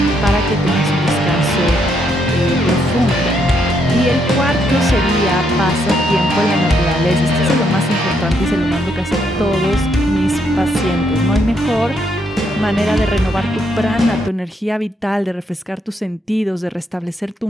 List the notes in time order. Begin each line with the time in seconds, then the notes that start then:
Already playing: C2
0.07 G2 D3 G3 G4, crash
0.26 G1 G2 D3 G3, kick, crash
0.45 G2 D3, crash
0.66 G1 G2 D3 A#4 G5, crash
0.86 G1 G2 D3 G3 A#4 G5, crash
1.07 G1 G2 D3 D5 F5, snare, crash
1.28 D2 G2 D3 D5 F5, crash
1.39 snare
1.47 D2 G2 D3 G3 F4 D5, crash
1.67 F1 F2 C3 F3 F4 D5, kick, crash
1.86 F1 F2 C3 F3 C5, crash
2.07 F1 F2 C3, crash
2.27 F1 F2 C3, crash
2.47 F1 F2 C3 F3, crash
2.67 F1 F2 C3, snare, crash
2.88 F1 F2 C3, crash
3.00 snare
3.08 A#1 F2 C3 F3 D5, crash
3.27 F2 C3 F3 F5, crash
3.49 F1 F2 C3 F3, kick, crash
3.69 F2 C3, crash
3.84 D#5
3.89 F1 F2 C3, crash
4.07 F1 F2 F3 D5, crash
4.12 C3
4.28 F1 F2 C3 C5, snare, crash
4.49 C2 F2 C3 D5, crash
4.59 snare
4.69 F2 C3 F3 C5, crash
4.89 D#2 D#3 A#3 D#4 F4, kick, crash
5.09 D#2 D#3 A#3 D#4, crash
5.29 D#2 D#3 A#3, crash
5.49 D#2 D#3 A#3, crash
5.69 D#2 D#3 A#3 D#4, crash
5.89 D#2 D#3 A#3 A#5, snare, crash
6.09 D#2 D#3 A#3, crash
6.29 G2 D#3 A#3 D#4 G5, crash
6.49 D#3 A#3 D#4 F5, crash
6.69 D#2 D#3 A#3 D#4 D#5, kick, crash
6.89 D#3 A#3, crash
7.09 D#2 D#3 A#3, crash
7.29 D#2 D#3 A#3 D#4, crash
7.33 D#3
7.50 D#2 D#3 A#3, snare, crash
7.70 A#2 D#3 A#3, crash
7.89 A#2 D#3 A#3 D#4, crash
8.09 E2 D#3 A#3, crash
8.13 D#3 A#3
8.31 F1 C4, kick, open hi-hat
8.43 D4
8.50 F1
8.70 F1 D#4, open hi-hat
9.12 C2 F4, snare, open hi-hat
9.32 F1
9.52 D#2 F4, open hi-hat
9.64 C4
9.73 D#2, kick
9.93 F1 D4, kick, open hi-hat
10.13 F1
10.32 F1 D#4, open hi-hat
10.45 D4
10.74 C2 C4, snare, open hi-hat
10.95 F1
11.13 A1, open hi-hat
11.36 G1, kick
11.56 G1 D4, open hi-hat
11.66 D#4
11.75 G1
11.96 G1 F4, open hi-hat
12.18 G4
12.37 D2, snare, open hi-hat
12.57 G1
12.76 F2 G4, open hi-hat
12.87 D4
12.97 F1 F4, kick
13.17 G1 G4, kick, open hi-hat
13.37 G1 A#3
13.58 G1, open hi-hat
13.97 D2, snare, open hi-hat
14.18 G1